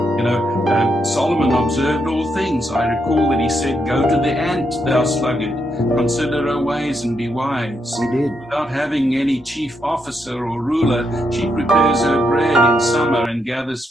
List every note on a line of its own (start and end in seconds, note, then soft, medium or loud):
0.00 0.55 G2 soft
0.00 0.57 F3 soft
0.00 0.60 A#3 soft
0.00 0.63 D4 soft
0.00 0.66 G4 soft
0.00 1.54 F5 medium
0.00 0.67 G5 medium
0.00 0.67 A#5 medium
0.55 1.43 G2 soft
0.55 1.44 F3 soft
0.60 1.43 A#3 soft
0.60 1.45 D4 soft
0.66 1.48 G4 soft
0.66 1.52 G5 medium
1.39 3.05 D#2 soft
1.39 3.07 D#3 soft
1.44 3.10 A#3 soft
1.44 3.13 D4 soft
1.49 3.14 G4 soft
1.49 2.76 A5 medium
2.75 3.19 F5 medium
3.06 3.96 D#2 soft
3.06 3.93 D#3 soft
3.12 3.95 A#3 soft
3.12 3.99 D4 soft
3.17 4.01 G4 soft
3.17 4.04 G5 medium
3.92 4.82 C2 soft
3.92 4.85 D#3 soft
3.97 4.87 A#3 soft
3.97 4.90 D4 soft
4.03 4.92 G4 soft
4.03 4.95 F5 medium
4.83 5.83 C2 soft
4.83 5.84 D#3 soft
4.89 5.84 A#3 soft
4.89 5.87 D4 soft
4.94 5.88 G4 soft
4.94 5.92 D#5 medium
5.79 10.71 A#1 soft
5.79 10.73 F3 soft
5.85 10.74 A#3 soft
5.85 10.75 C4 soft
5.89 10.76 A#4 soft
5.89 9.85 D5 medium
7.93 10.78 F5 soft
7.93 10.80 A#5 soft
7.98 10.81 C6 soft
7.98 10.83 A#6 soft
10.82 13.25 A#1 medium
11.12 11.59 F2 soft
11.42 11.88 G3 soft
11.69 12.17 A#3 medium
11.69 12.52 D5 medium
11.69 12.53 G5 medium
11.69 12.53 A#5 medium
11.69 12.55 D6 loud
12.00 12.45 F4 medium
12.28 12.73 A#4 medium
12.55 13.02 F4 medium
12.55 13.25 F5 medium
12.55 13.25 A#5 medium
12.55 13.25 D6 medium
12.55 13.25 F6 loud
12.85 13.25 A#4 medium
13.12 13.25 F4 medium